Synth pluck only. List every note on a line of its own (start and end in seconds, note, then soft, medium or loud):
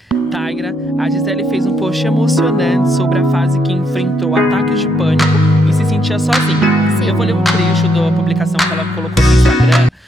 0.11 2.34 B3 medium
0.11 2.34 C#4 medium
0.11 2.34 D#4 medium
0.11 2.34 F#4 medium
2.37 4.32 B3 medium
2.37 4.32 C#4 medium
2.37 4.32 E4 medium
2.37 4.32 G#4 medium
4.36 6.58 G#3 medium
4.36 6.58 B3 medium
4.36 6.59 D#4 medium
4.36 6.59 G#4 medium
6.62 8.85 G#3 medium
6.62 8.85 B3 medium
6.62 8.85 E4 medium
6.62 8.85 F#4 medium
9.17 9.39 B3 medium
9.17 9.39 C#4 medium
9.17 9.39 D#4 medium
9.17 9.39 F#4 medium
9.45 9.89 B3 medium
9.45 9.89 C#4 medium
9.45 9.89 D#4 medium
9.45 9.89 F#4 medium